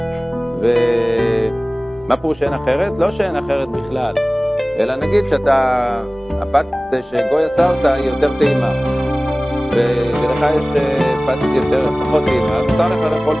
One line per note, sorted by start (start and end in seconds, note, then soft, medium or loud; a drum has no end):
0.00 1.14 E1 medium
0.00 2.42 E3 medium
0.00 0.75 B4 medium
0.32 1.16 B3 soft
0.75 2.42 E4 soft
0.75 1.15 B4 medium
1.18 2.42 B1 medium
1.18 2.42 B3 soft
1.18 2.10 G4 medium
2.46 3.70 D2 medium
2.46 4.98 D3 medium
2.89 4.55 A3 soft
3.31 4.98 F4 soft
3.74 4.98 A1 medium
3.74 4.98 A4 soft
4.17 4.60 D5 medium
4.59 5.02 C5 medium
5.01 6.25 G1 medium
5.01 5.86 G3 medium
5.01 6.69 B4 medium
5.44 6.28 D4 soft
5.87 7.54 G3 soft
6.30 7.54 D2 medium
6.30 7.54 D4 soft
6.73 7.12 G5 medium
7.15 7.54 E5 medium
7.19 8.41 C5 medium
7.56 8.39 C2 medium
7.56 7.78 C3 medium
7.56 10.09 C3 medium
7.56 7.78 G3 medium
7.56 7.79 C4 medium
7.56 10.11 C4 soft
7.56 7.78 D4 medium
7.56 7.76 G4 medium
7.56 10.11 G5 soft
7.56 12.65 D6 medium
7.77 8.22 C4 soft
7.77 8.20 D4 soft
7.77 8.19 G4 soft
8.01 9.67 G3 soft
8.20 8.42 C4 soft
8.20 8.43 D4 soft
8.20 8.42 G4 soft
8.42 9.66 C2 medium
8.42 8.84 G3 soft
8.42 8.84 C4 soft
8.42 9.26 D4 soft
8.42 8.84 D4 medium
8.42 8.85 G4 medium
8.46 9.72 C5 medium
8.84 9.06 C3 medium
8.84 9.06 G3 medium
8.84 9.06 C4 medium
8.84 9.06 D4 medium
8.84 9.69 G4 medium
8.84 9.04 G4 medium
9.06 9.50 C4 soft
9.06 9.48 D4 soft
9.06 9.47 G4 soft
9.28 10.11 D4 soft
9.48 9.69 C4 soft
9.48 9.71 D4 soft
9.48 9.70 G4 soft
9.69 10.11 C2 medium
9.69 10.12 G3 soft
9.69 10.13 C4 soft
9.69 10.12 D4 medium
9.69 10.12 G4 soft
9.69 10.14 G4 medium
9.69 11.00 B4 medium
10.12 10.94 D2 medium
10.12 10.34 D3 medium
10.12 10.97 D3 medium
10.12 10.34 A3 medium
10.12 10.33 D4 medium
10.12 10.32 F#4 medium
10.12 13.39 A4 medium
10.12 12.66 F#5 medium
10.12 snare soft
10.33 10.77 A3 soft
10.33 10.76 D4 soft
10.33 10.74 F#4 soft
10.33 snare soft
10.56 11.40 A3 soft
10.75 10.97 A3 soft
10.75 10.98 D4 soft
10.75 10.97 F#4 soft
10.75 high tom soft
10.97 12.22 D2 medium
10.97 11.39 D3 soft
10.97 11.82 D3 soft
10.97 11.40 A3 medium
10.97 11.40 D4 soft
10.97 11.41 F#4 medium
10.97 11.39 A4 medium
10.97 high tom medium
11.40 11.62 D3 medium
11.40 11.62 A3 medium
11.40 12.25 A3 medium
11.40 11.62 D4 medium
11.40 11.60 F#4 medium
11.40 12.30 F#4 medium
11.40 mid tom medium
11.61 12.06 A3 soft
11.61 12.04 D4 soft
11.61 12.03 F#4 soft
11.61 mid tom medium
11.84 12.66 D3 medium
12.04 12.25 A3 soft
12.04 12.26 D4 soft
12.04 12.26 F#4 medium
12.04 floor tom medium
12.25 12.66 G1 medium
12.25 12.68 D3 medium
12.25 12.68 A3 soft
12.25 12.69 D4 medium
12.25 12.70 F#4 medium
12.25 13.39 C5 medium
12.25 floor tom medium
12.48 floor tom medium
12.68 13.39 A1 medium
12.68 12.89 A2 medium
12.68 12.90 E3 medium
12.68 12.90 A3 medium
12.68 13.39 A3 medium
12.68 12.89 C4 medium
12.68 12.88 E4 medium
12.68 13.39 E5 soft
12.68 13.39 C6 medium
12.68 kick medium
12.68 closed hi-hat medium
12.89 13.33 A3 soft
12.89 13.32 C4 soft
12.89 13.30 E4 soft
13.12 13.39 E4 soft
13.12 closed hi-hat soft
13.31 13.39 A3 soft
13.31 13.39 C4 soft
13.31 13.39 E4 soft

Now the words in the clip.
ומה פירוש שאין אחרת? לא שאין אחרת בכלל, אלא נגיד שאתה, הפת שגוי עשה אותה היא יותר טעימה. ולך יש אה, פת יותר, פחות טעימה, אז מותר לך לאכול